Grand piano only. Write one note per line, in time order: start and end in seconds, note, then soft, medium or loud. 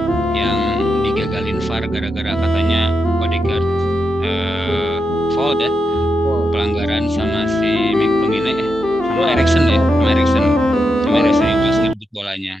0.00 0.11 C1 soft
0.00 0.10 C2 soft
0.00 0.11 E3 soft
0.00 0.11 A3 soft
0.00 0.11 C4 soft
0.08 0.42 D1 soft
0.08 0.42 D2 soft
0.43 0.75 D3 soft
0.43 0.76 B3 soft
0.43 0.76 F4 soft
0.80 1.13 D3 soft
0.80 1.13 B3 soft
0.80 1.13 F4 soft
1.17 1.52 D#1 soft
1.17 1.52 D#2 soft
1.53 1.86 F#3 soft
1.53 1.86 C4 soft
1.53 1.87 F#4 soft
1.90 2.24 F#3 soft
1.90 2.24 C4 soft
1.90 2.24 F#4 soft
2.27 2.64 E1 soft
2.27 2.64 E2 soft
2.66 3.00 G#3 soft
2.66 3.00 B3 soft
2.66 3.01 E4 soft
3.04 3.39 G#3 soft
3.04 3.39 B3 soft
3.43 3.82 F1 soft
3.43 3.81 F2 soft
3.83 4.21 A3 soft
3.83 4.21 C4 soft
4.24 4.63 A3 soft
4.24 4.63 C4 soft
4.66 5.08 E1 soft
4.66 5.08 E2 soft
5.09 5.48 E3 soft
5.09 5.48 B3 soft
5.09 5.48 E4 soft
5.51 5.90 E3 soft
5.51 5.90 B3 soft
5.51 5.90 E4 soft
5.93 6.35 E1 soft
5.93 6.35 E2 soft
6.35 6.75 E3 soft
6.35 6.75 B3 soft
6.35 6.75 E4 soft
6.77 7.14 E3 soft
6.77 7.14 B3 soft
6.77 7.15 E4 soft
7.16 9.28 A1 soft
7.16 9.28 A2 soft
7.37 7.66 A3 soft
7.53 7.83 E3 soft
7.72 8.01 C4 soft
7.90 8.19 E4 soft
8.08 8.37 C4 soft
8.27 8.55 E3 soft
8.45 8.74 E4 soft
8.64 8.92 C4 soft
8.81 9.09 E4 soft
8.98 9.26 C4 soft
9.16 9.34 A3 soft
9.33 10.35 E1 medium
9.33 10.35 E2 medium
9.51 9.79 B2 soft
9.69 9.97 G#3 soft
9.87 10.15 B3 soft
10.03 10.31 E4 soft
10.20 10.38 G#3 soft
10.38 11.38 D2 medium
10.55 10.83 D3 soft
10.73 11.00 G#3 soft
10.90 11.17 B3 medium
11.07 11.35 E4 soft
11.23 11.41 G#3 soft
11.41 11.93 C2 medium
11.59 11.87 C3 soft
11.76 11.93 A3 medium